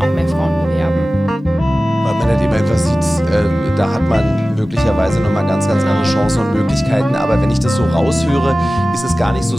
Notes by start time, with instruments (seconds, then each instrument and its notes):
0.01 fretless electric bass G2, tine electric piano D3 G3 C4 G4, tenor saxophone C4
0.18 fretless electric bass E2
0.32 tenor saxophone D4
0.65 tenor saxophone C4
0.96 tine electric piano D3 G3 C4 D4
1.13 fretless electric bass G2
1.28 tenor saxophone A#3, muted fretless electric bass stroke
1.45 fretless electric bass E2, tenor saxophone C4
1.59 fretless electric bass C2, tine electric piano D3 F3 G3 C4, tenor saxophone E4
1.77 fretless electric bass A2
2.09 muted fretless electric bass stroke
2.22 fretless electric bass C2, tine electric piano D3 G3 C4 D4, tenor saxophone D4
2.53 fretless electric bass G2, tine electric piano D3 G3 C4 F4, tenor saxophone C4
2.73 fretless electric bass E2
2.86 tenor saxophone D4
3.18 tenor saxophone C4
3.50 tine electric piano D3 G3 C4 E4
3.68 fretless electric bass G2
3.80 tenor saxophone A#3, muted fretless electric bass stroke
3.99 fretless electric bass E2, tenor saxophone C4
4.13 fretless electric bass C2, tine electric piano D3 F3 G3 C4, tenor saxophone E4
4.32 fretless electric bass A2
4.64 muted fretless electric bass stroke
4.76 fretless electric bass D2, tine electric piano D3 G3 C4 E4, tenor saxophone D4
5.09 fretless electric bass A1, tine electric piano D3 G3 C4 F4, tenor saxophone C4
5.27 fretless electric bass G2
5.40 tenor saxophone D4
5.72 tenor saxophone C4
6.04 tine electric piano D3 G3 C4 E4
6.22 fretless electric bass A1
6.36 tenor saxophone A#3
6.54 fretless electric bass G2, tenor saxophone C4
6.68 fretless electric bass D2, tine electric piano D3 G3 C4 E4, tenor saxophone E4
6.87 fretless electric bass C3
7.00 tenor saxophone D4
7.18 muted fretless electric bass stroke
7.32 fretless electric bass C2, tine electric piano C3 F3 A#3 D4
7.64 fretless electric bass G2, tine electric piano C3 G3 A#3 C4, tenor saxophone C4
7.81 fretless electric bass E2
7.98 tenor saxophone E4
8.28 tenor saxophone F4
8.60 tine electric piano C3 F3 A#3 F4
8.77 fretless electric bass G2
8.91 muted fretless electric bass stroke
9.09 fretless electric bass E2
9.23 fretless electric bass C2, tine electric piano C3 F3 C4 A#4
9.41 fretless electric bass A2